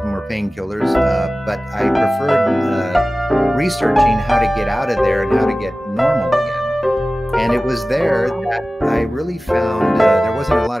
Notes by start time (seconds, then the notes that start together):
Already playing: D2 B4 D5
0.79 B1 C3 G3 B3 E4
0.95 C2 B4 E5
1.79 C3 G3 B3 E4
1.95 G2 E5 G5
2.29 B4 E5
2.46 C3 G3 B3 E4
2.95 A#1 D5 F5
3.30 D3 G#3 C4 G4
3.80 D3 G#3 C4 G#4
3.96 F1 D5 G#5
4.30 D5 G5
4.80 G1
4.96 A1 G4 C5
5.30 C3 A3 B3 G4
5.80 muted upright bass stroke
5.97 E1 E5
6.01 C5
6.22 C5
6.32 D5
6.83 G4 C5
6.97 E1
7.33 A#4
7.46 G1 D5
7.97 A1 C#5
8.02 G4
8.63 E2
8.80 A2 D3 A3 C4 F4
8.97 D2
9.47 E2 F4 A4 C5
9.80 D3 A3 C4 F4
9.97 F2 A4 E5
10.01 C5
10.48 D2 F4 A4 D5